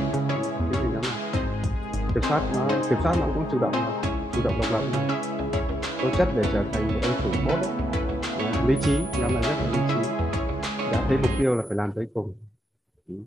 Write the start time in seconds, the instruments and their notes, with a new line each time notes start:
Already playing: analog synth pad C#3 E3 G#3 E4 G#4
0.13 analog synth bass C#3, closed hi-hat
0.29 synth pluck C#4 E4 G#4 C#5
0.43 closed hi-hat
0.59 analog synth bass E2
0.73 synth pluck C#4 E4 G#4 C#5, kick, closed hi-hat
0.90 analog synth bass C#2
1.03 snare, clap, closed hi-hat
1.33 analog synth bass G#1, analog synth pad C3 D#3 D#4, synth pluck C4 D#4 G#4 C5, kick, closed hi-hat
1.64 kick, closed hi-hat
1.93 analog synth bass G#1, closed hi-hat
2.09 kick
2.23 synth pluck C4 D#4 G#4 C5, snare, clap, closed hi-hat
2.40 analog synth bass G#1
2.54 analog synth bass G#2, closed hi-hat
2.69 synth pluck C4 D#4 G#4 C5
2.83 closed hi-hat
2.99 analog synth bass D#2
3.13 synth pluck C4 D#4 G#4 C5, kick, closed hi-hat
3.29 analog synth bass G#1
3.73 synth pluck C4 D#4 G#4 C5
4.03 analog synth bass C#2, analog synth pad C#3 E3 E4, synth pluck C#4 E4 G#4 C#5, clean electric guitar C#4 E4 G#4 C#5, kick, closed hi-hat
4.19 muted clean electric guitar stroke
4.33 analog synth bass C#2, clean electric guitar C#4 E4 G#4 C#5, closed hi-hat
4.49 clean electric guitar C#4 E4 G#4 C#5, kick
4.63 synth pluck C#4 E4 G#4 C#5, muted clean electric guitar stroke, snare, clap, closed hi-hat
4.79 analog synth bass C#2, muted clean electric guitar stroke
4.93 analog synth bass C#3, clean electric guitar C#4 E4 G#4 C#5, closed hi-hat
5.09 synth pluck C#4 E4 G#4 E5, muted clean electric guitar stroke
5.23 muted clean electric guitar stroke, closed hi-hat
5.39 analog synth bass C#2, muted clean electric guitar stroke
5.53 synth pluck C#4 E4 G#4 C#5, kick, closed hi-hat
5.69 analog synth bass C#2, muted clean electric guitar stroke
5.83 muted clean electric guitar stroke, snare, clap, closed hi-hat
5.99 clean electric guitar C#4 E4 G#4 C#5
6.13 analog synth bass G#1, synth pluck C#4 E4 G#4 C#5, muted clean electric guitar stroke, kick, closed hi-hat
6.29 muted clean electric guitar stroke
6.43 analog synth bass C#2, analog synth pad A3 B3, clean electric guitar B3 E4 A4 C#5, synth pluck C#4 E4 A4 B4, kick, closed hi-hat
6.59 muted clean electric guitar stroke
6.73 analog synth bass C#2, clean electric guitar B3 E4 A4 C#5, closed hi-hat
6.89 clean electric guitar B3 E4 A4 C#5, kick
7.03 synth pluck C#4 E4 A4 B4, snare, clap, closed hi-hat
7.19 analog synth bass C#2, muted clean electric guitar stroke
7.33 analog synth bass C#3, clean electric guitar B3 E4 A4 C#5, kick, closed hi-hat
7.49 synth pluck C#4 E4 A4 B4, muted clean electric guitar stroke
7.63 muted clean electric guitar stroke, closed hi-hat
7.79 analog synth bass C#2, muted clean electric guitar stroke
7.93 synth pluck C#4 E4 A4 B4, kick, closed hi-hat
8.09 analog synth bass C#2, muted clean electric guitar stroke
8.23 muted clean electric guitar stroke, snare, clap, closed hi-hat
8.39 clean electric guitar B3 E4 A4 C#5
8.53 analog synth bass C#2, analog synth pad G#3 G#4, synth pluck C#4 E4 G#4 C#5, muted clean electric guitar stroke, kick, closed hi-hat
8.69 muted clean electric guitar stroke
8.83 clean electric guitar C#4 E4 G#4 C#5, kick, closed hi-hat
8.99 muted clean electric guitar stroke
9.13 analog synth bass C#2, clean electric guitar C#4 E4 G#4 C#5, closed hi-hat
9.29 clean electric guitar C#4 E4 G#4 C#5, kick
9.43 synth pluck C#4 E4 G#4 E5, muted clean electric guitar stroke, snare, clap, closed hi-hat
9.59 analog synth bass C#2, muted clean electric guitar stroke
9.73 analog synth bass C#3, clean electric guitar C#4 E4 G#4 C#5, closed hi-hat
9.89 synth pluck C#4 E4 G#4 E5
10.03 muted clean electric guitar stroke, closed hi-hat
10.19 analog synth bass E2, muted clean electric guitar stroke
10.33 synth pluck C#4 E4 G#4 C#5, kick, closed hi-hat
10.49 analog synth bass C#2, muted clean electric guitar stroke
10.63 muted clean electric guitar stroke, snare, clap, closed hi-hat
10.79 clean electric guitar C#4 E4 G#4 C#5
10.93 analog synth bass G#1, analog synth pad C3 D#3 D#4 G#4, synth pluck C4 D#4 G#4 C5, kick, closed hi-hat
11.09 muted clean electric guitar stroke
11.23 clean electric guitar C4 D#4 G#4 C5, kick, closed hi-hat